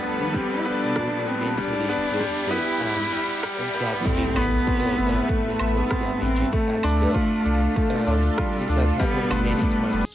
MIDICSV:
0, 0, Header, 1, 8, 480
1, 0, Start_track
1, 0, Key_signature, 0, "minor"
1, 0, Tempo, 618557
1, 1224, Time_signature, 4, 2, 24, 8
1, 7800, End_track
2, 0, Start_track
2, 0, Title_t, "Analog synth pad"
2, 0, Program_c, 0, 89
2, 0, Note_on_c, 0, 53, 69
2, 0, Note_on_c, 0, 55, 78
2, 0, Note_on_c, 0, 62, 75
2, 0, Note_on_c, 0, 69, 74
2, 0, Note_on_c, 0, 71, 86
2, 1191, Note_off_c, 0, 53, 0
2, 1192, Note_off_c, 0, 62, 0
2, 1202, Note_off_c, 0, 69, 0
2, 1203, Note_off_c, 0, 55, 0
2, 1204, Note_off_c, 0, 71, 0
2, 1221, Note_on_c, 0, 67, 89
2, 1224, Note_on_c, 0, 64, 75
2, 3123, Note_off_c, 0, 67, 0
2, 3125, Note_off_c, 0, 64, 0
2, 3136, Note_on_c, 0, 57, 85
2, 3136, Note_on_c, 0, 71, 78
2, 3138, Note_on_c, 0, 69, 79
2, 3138, Note_on_c, 0, 76, 86
2, 5041, Note_off_c, 0, 57, 0
2, 5041, Note_off_c, 0, 71, 0
2, 5042, Note_off_c, 0, 76, 0
2, 5064, Note_on_c, 0, 65, 73
2, 5065, Note_on_c, 0, 62, 81
2, 6983, Note_on_c, 0, 71, 89
2, 6984, Note_on_c, 0, 55, 84
2, 7800, Note_off_c, 0, 55, 0
2, 7800, Note_off_c, 0, 62, 0
2, 7800, Note_off_c, 0, 65, 0
2, 7800, Note_off_c, 0, 69, 0
2, 7800, Note_off_c, 0, 71, 0
2, 7800, End_track
3, 0, Start_track
3, 0, Title_t, "Cello"
3, 0, Program_c, 1, 42
3, 0, Note_on_c, 1, 59, 89
3, 271, Note_on_c, 1, 60, 96
3, 283, Note_off_c, 1, 59, 0
3, 449, Note_on_c, 1, 64, 70
3, 460, Note_off_c, 1, 60, 0
3, 509, Note_on_c, 1, 62, 107
3, 521, Note_off_c, 1, 64, 0
3, 992, Note_on_c, 1, 60, 93
3, 1004, Note_off_c, 1, 62, 0
3, 1225, Note_off_c, 1, 60, 0
3, 1230, Note_on_c, 1, 62, 109
3, 1943, Note_on_c, 1, 64, 103
3, 1955, Note_off_c, 1, 62, 0
3, 2658, Note_off_c, 1, 64, 0
3, 2662, Note_on_c, 1, 55, 107
3, 2903, Note_on_c, 1, 59, 111
3, 2915, Note_off_c, 1, 55, 0
3, 3143, Note_on_c, 1, 60, 124
3, 3155, Note_off_c, 1, 59, 0
3, 3385, Note_on_c, 1, 59, 118
3, 3396, Note_off_c, 1, 60, 0
3, 4102, Note_on_c, 1, 57, 102
3, 4114, Note_off_c, 1, 59, 0
3, 4463, Note_on_c, 1, 59, 104
3, 4474, Note_off_c, 1, 57, 0
3, 4825, Note_on_c, 1, 60, 104
3, 4837, Note_off_c, 1, 59, 0
3, 5062, Note_off_c, 1, 60, 0
3, 5066, Note_on_c, 1, 57, 117
3, 6507, Note_on_c, 1, 55, 105
3, 6519, Note_off_c, 1, 57, 0
3, 6745, Note_on_c, 1, 57, 95
3, 6757, Note_off_c, 1, 55, 0
3, 6986, Note_on_c, 1, 59, 112
3, 6997, Note_off_c, 1, 57, 0
3, 7226, Note_on_c, 1, 57, 115
3, 7238, Note_off_c, 1, 59, 0
3, 7800, Note_off_c, 1, 57, 0
3, 7800, End_track
4, 0, Start_track
4, 0, Title_t, "Grand piano"
4, 0, Program_c, 2, 0
4, 0, Control_c, 2, 64, 127
4, 0, Note_on_c, 2, 55, 80
4, 0, Note_on_c, 2, 59, 92
4, 0, Note_on_c, 2, 62, 67
4, 21, Note_off_c, 2, 59, 0
4, 21, Note_on_c, 2, 59, 70
4, 244, Note_off_c, 2, 59, 0
4, 264, Note_off_c, 2, 55, 0
4, 264, Note_on_c, 2, 55, 91
4, 492, Note_off_c, 2, 55, 0
4, 504, Note_on_c, 2, 59, 89
4, 732, Note_off_c, 2, 59, 0
4, 744, Note_off_c, 2, 62, 0
4, 744, Note_on_c, 2, 62, 70
4, 881, Note_off_c, 2, 62, 0
4, 984, Note_on_c, 2, 59, 68
4, 1205, Note_off_c, 2, 59, 0
4, 1224, Note_on_c, 2, 55, 90
4, 1233, Control_c, 2, 64, 0
4, 1386, Control_c, 2, 64, 127
4, 1452, Note_off_c, 2, 55, 0
4, 1466, Note_on_c, 2, 59, 102
4, 1686, Note_off_c, 2, 59, 0
4, 1708, Note_on_c, 2, 55, 100
4, 1934, Note_off_c, 2, 55, 0
4, 1945, Note_on_c, 2, 59, 101
4, 2166, Note_off_c, 2, 59, 0
4, 2186, Note_on_c, 2, 55, 101
4, 2406, Note_off_c, 2, 55, 0
4, 2423, Note_on_c, 2, 55, 100
4, 2644, Note_off_c, 2, 55, 0
4, 2662, Note_on_c, 2, 55, 109
4, 2884, Note_off_c, 2, 55, 0
4, 2905, Note_on_c, 2, 55, 108
4, 3125, Note_off_c, 2, 55, 0
4, 3144, Note_on_c, 2, 57, 96
4, 3153, Control_c, 2, 64, 0
4, 3288, Control_c, 2, 64, 127
4, 3372, Note_off_c, 2, 57, 0
4, 3383, Note_on_c, 2, 59, 106
4, 3611, Note_off_c, 2, 59, 0
4, 3623, Note_on_c, 2, 60, 79
4, 3760, Note_off_c, 2, 60, 0
4, 3863, Note_on_c, 2, 59, 71
4, 4091, Note_off_c, 2, 59, 0
4, 4101, Note_on_c, 2, 57, 82
4, 4330, Note_off_c, 2, 57, 0
4, 4343, Note_on_c, 2, 59, 66
4, 4571, Note_off_c, 2, 59, 0
4, 4584, Note_on_c, 2, 60, 76
4, 4812, Note_off_c, 2, 60, 0
4, 4824, Note_on_c, 2, 59, 73
4, 4961, Note_off_c, 2, 59, 0
4, 5064, Note_on_c, 2, 57, 100
4, 5074, Control_c, 2, 64, 0
4, 5203, Control_c, 2, 64, 127
4, 5292, Note_off_c, 2, 57, 0
4, 5306, Note_on_c, 2, 62, 106
4, 5533, Note_off_c, 2, 62, 0
4, 5542, Note_on_c, 2, 65, 76
4, 5680, Note_off_c, 2, 65, 0
4, 5780, Note_on_c, 2, 62, 76
4, 6010, Note_off_c, 2, 62, 0
4, 6023, Note_on_c, 2, 57, 82
4, 6251, Note_off_c, 2, 57, 0
4, 6262, Note_on_c, 2, 62, 73
4, 6491, Note_off_c, 2, 62, 0
4, 6500, Note_on_c, 2, 65, 75
4, 6730, Note_off_c, 2, 65, 0
4, 6742, Note_on_c, 2, 62, 77
4, 6880, Note_off_c, 2, 62, 0
4, 6980, Note_on_c, 2, 55, 103
4, 6995, Control_c, 2, 64, 0
4, 7130, Control_c, 2, 64, 127
4, 7210, Note_off_c, 2, 55, 0
4, 7220, Note_on_c, 2, 59, 107
4, 7450, Note_off_c, 2, 59, 0
4, 7464, Note_on_c, 2, 62, 77
4, 7601, Note_off_c, 2, 62, 0
4, 7701, Note_on_c, 2, 59, 78
4, 7800, Note_off_c, 2, 59, 0
4, 7800, End_track
5, 0, Start_track
5, 0, Title_t, "Sub bass"
5, 0, Program_c, 3, 38
5, 26, Note_on_c, 3, 29, 84
5, 197, Note_off_c, 3, 29, 0
5, 506, Note_on_c, 3, 31, 92
5, 677, Note_off_c, 3, 31, 0
5, 985, Note_on_c, 3, 31, 87
5, 1156, Note_off_c, 3, 31, 0
5, 1461, Note_on_c, 3, 36, 100
5, 1634, Note_off_c, 3, 36, 0
5, 1942, Note_on_c, 3, 31, 87
5, 2115, Note_off_c, 3, 31, 0
5, 2423, Note_on_c, 3, 36, 91
5, 2596, Note_off_c, 3, 36, 0
5, 2906, Note_on_c, 3, 31, 85
5, 3077, Note_off_c, 3, 31, 0
5, 3384, Note_on_c, 3, 33, 104
5, 3556, Note_off_c, 3, 33, 0
5, 3866, Note_on_c, 3, 31, 88
5, 4037, Note_off_c, 3, 31, 0
5, 4345, Note_on_c, 3, 33, 93
5, 4516, Note_off_c, 3, 33, 0
5, 4824, Note_on_c, 3, 33, 87
5, 4996, Note_off_c, 3, 33, 0
5, 5306, Note_on_c, 3, 38, 102
5, 5477, Note_off_c, 3, 38, 0
5, 5783, Note_on_c, 3, 36, 83
5, 5955, Note_off_c, 3, 36, 0
5, 6261, Note_on_c, 3, 38, 92
5, 6435, Note_off_c, 3, 38, 0
5, 6742, Note_on_c, 3, 38, 89
5, 6915, Note_off_c, 3, 38, 0
5, 7224, Note_on_c, 3, 31, 101
5, 7396, Note_off_c, 3, 31, 0
5, 7704, Note_on_c, 3, 29, 85
5, 7800, Note_off_c, 3, 29, 0
5, 7800, End_track
6, 0, Start_track
6, 0, Title_t, "Impact"
6, 0, Program_c, 4, 103
6, 3144, Note_on_c, 4, 60, 76
6, 5064, Note_off_c, 4, 60, 0
6, 7800, End_track
7, 0, Start_track
7, 0, Title_t, "Riser"
7, 0, Program_c, 5, 103
7, 0, Note_on_c, 5, 60, 72
7, 3144, Note_off_c, 5, 60, 0
7, 7800, End_track
8, 0, Start_track
8, 0, Title_t, "Drums"
8, 22, Note_on_c, 9, 82, 73
8, 99, Note_off_c, 9, 82, 0
8, 144, Note_on_c, 9, 82, 42
8, 222, Note_off_c, 9, 82, 0
8, 263, Note_on_c, 9, 82, 32
8, 266, Note_on_c, 9, 36, 100
8, 340, Note_off_c, 9, 82, 0
8, 343, Note_off_c, 9, 36, 0
8, 502, Note_on_c, 9, 82, 72
8, 580, Note_off_c, 9, 82, 0
8, 623, Note_on_c, 9, 82, 43
8, 701, Note_off_c, 9, 82, 0
8, 744, Note_on_c, 9, 37, 76
8, 744, Note_on_c, 9, 82, 33
8, 745, Note_on_c, 9, 36, 101
8, 822, Note_off_c, 9, 37, 0
8, 822, Note_off_c, 9, 82, 0
8, 823, Note_off_c, 9, 36, 0
8, 983, Note_on_c, 9, 82, 83
8, 1061, Note_off_c, 9, 82, 0
8, 1104, Note_on_c, 9, 82, 45
8, 1181, Note_off_c, 9, 82, 0
8, 1223, Note_on_c, 9, 82, 33
8, 1225, Note_on_c, 9, 36, 98
8, 1301, Note_off_c, 9, 82, 0
8, 1303, Note_off_c, 9, 36, 0
8, 1463, Note_on_c, 9, 82, 72
8, 1540, Note_off_c, 9, 82, 0
8, 1584, Note_on_c, 9, 82, 45
8, 1662, Note_off_c, 9, 82, 0
8, 1704, Note_on_c, 9, 36, 102
8, 1704, Note_on_c, 9, 82, 34
8, 1781, Note_off_c, 9, 82, 0
8, 1782, Note_off_c, 9, 36, 0
8, 1945, Note_on_c, 9, 82, 77
8, 2023, Note_off_c, 9, 82, 0
8, 2065, Note_on_c, 9, 82, 46
8, 2142, Note_off_c, 9, 82, 0
8, 2184, Note_on_c, 9, 36, 106
8, 2184, Note_on_c, 9, 82, 32
8, 2261, Note_off_c, 9, 82, 0
8, 2262, Note_off_c, 9, 36, 0
8, 2426, Note_on_c, 9, 82, 79
8, 2503, Note_off_c, 9, 82, 0
8, 2545, Note_on_c, 9, 82, 41
8, 2622, Note_off_c, 9, 82, 0
8, 2664, Note_on_c, 9, 37, 79
8, 2664, Note_on_c, 9, 82, 33
8, 2666, Note_on_c, 9, 36, 105
8, 2742, Note_off_c, 9, 37, 0
8, 2742, Note_off_c, 9, 82, 0
8, 2743, Note_off_c, 9, 36, 0
8, 2902, Note_on_c, 9, 82, 83
8, 2980, Note_off_c, 9, 82, 0
8, 3022, Note_on_c, 9, 82, 47
8, 3100, Note_off_c, 9, 82, 0
8, 3142, Note_on_c, 9, 82, 28
8, 3146, Note_on_c, 9, 36, 104
8, 3219, Note_off_c, 9, 82, 0
8, 3224, Note_off_c, 9, 36, 0
8, 3384, Note_on_c, 9, 77, 69
8, 3384, Note_on_c, 9, 82, 74
8, 3461, Note_off_c, 9, 77, 0
8, 3461, Note_off_c, 9, 82, 0
8, 3501, Note_on_c, 9, 82, 41
8, 3579, Note_off_c, 9, 82, 0
8, 3622, Note_on_c, 9, 82, 30
8, 3626, Note_on_c, 9, 36, 99
8, 3700, Note_off_c, 9, 82, 0
8, 3704, Note_off_c, 9, 36, 0
8, 3861, Note_on_c, 9, 82, 71
8, 3939, Note_off_c, 9, 82, 0
8, 3979, Note_on_c, 9, 82, 44
8, 4057, Note_off_c, 9, 82, 0
8, 4102, Note_on_c, 9, 82, 33
8, 4106, Note_on_c, 9, 36, 101
8, 4180, Note_off_c, 9, 82, 0
8, 4184, Note_off_c, 9, 36, 0
8, 4341, Note_on_c, 9, 77, 69
8, 4341, Note_on_c, 9, 82, 72
8, 4419, Note_off_c, 9, 77, 0
8, 4419, Note_off_c, 9, 82, 0
8, 4463, Note_on_c, 9, 82, 42
8, 4540, Note_off_c, 9, 82, 0
8, 4584, Note_on_c, 9, 37, 82
8, 4584, Note_on_c, 9, 82, 31
8, 4586, Note_on_c, 9, 36, 101
8, 4661, Note_off_c, 9, 37, 0
8, 4661, Note_off_c, 9, 82, 0
8, 4664, Note_off_c, 9, 36, 0
8, 4821, Note_on_c, 9, 82, 79
8, 4899, Note_off_c, 9, 82, 0
8, 4941, Note_on_c, 9, 82, 42
8, 5019, Note_off_c, 9, 82, 0
8, 5060, Note_on_c, 9, 82, 33
8, 5066, Note_on_c, 9, 36, 102
8, 5138, Note_off_c, 9, 82, 0
8, 5144, Note_off_c, 9, 36, 0
8, 5302, Note_on_c, 9, 77, 64
8, 5302, Note_on_c, 9, 82, 78
8, 5379, Note_off_c, 9, 77, 0
8, 5379, Note_off_c, 9, 82, 0
8, 5422, Note_on_c, 9, 82, 42
8, 5500, Note_off_c, 9, 82, 0
8, 5543, Note_on_c, 9, 82, 33
8, 5545, Note_on_c, 9, 36, 109
8, 5621, Note_off_c, 9, 82, 0
8, 5623, Note_off_c, 9, 36, 0
8, 5781, Note_on_c, 9, 82, 75
8, 5859, Note_off_c, 9, 82, 0
8, 5901, Note_on_c, 9, 82, 45
8, 5979, Note_off_c, 9, 82, 0
8, 6023, Note_on_c, 9, 82, 34
8, 6024, Note_on_c, 9, 36, 115
8, 6101, Note_off_c, 9, 82, 0
8, 6102, Note_off_c, 9, 36, 0
8, 6263, Note_on_c, 9, 82, 81
8, 6340, Note_off_c, 9, 82, 0
8, 6383, Note_on_c, 9, 82, 43
8, 6460, Note_off_c, 9, 82, 0
8, 6502, Note_on_c, 9, 37, 79
8, 6502, Note_on_c, 9, 82, 32
8, 6504, Note_on_c, 9, 36, 107
8, 6580, Note_off_c, 9, 37, 0
8, 6580, Note_off_c, 9, 82, 0
8, 6582, Note_off_c, 9, 36, 0
8, 6743, Note_on_c, 9, 82, 84
8, 6820, Note_off_c, 9, 82, 0
8, 6863, Note_on_c, 9, 82, 43
8, 6940, Note_off_c, 9, 82, 0
8, 6983, Note_on_c, 9, 82, 33
8, 6984, Note_on_c, 9, 36, 109
8, 7061, Note_off_c, 9, 36, 0
8, 7061, Note_off_c, 9, 82, 0
8, 7223, Note_on_c, 9, 77, 66
8, 7223, Note_on_c, 9, 82, 75
8, 7301, Note_off_c, 9, 77, 0
8, 7301, Note_off_c, 9, 82, 0
8, 7345, Note_on_c, 9, 82, 45
8, 7423, Note_off_c, 9, 82, 0
8, 7463, Note_on_c, 9, 36, 110
8, 7464, Note_on_c, 9, 82, 32
8, 7541, Note_off_c, 9, 36, 0
8, 7542, Note_off_c, 9, 82, 0
8, 7702, Note_on_c, 9, 82, 79
8, 7780, Note_off_c, 9, 82, 0
8, 7800, End_track
0, 0, End_of_file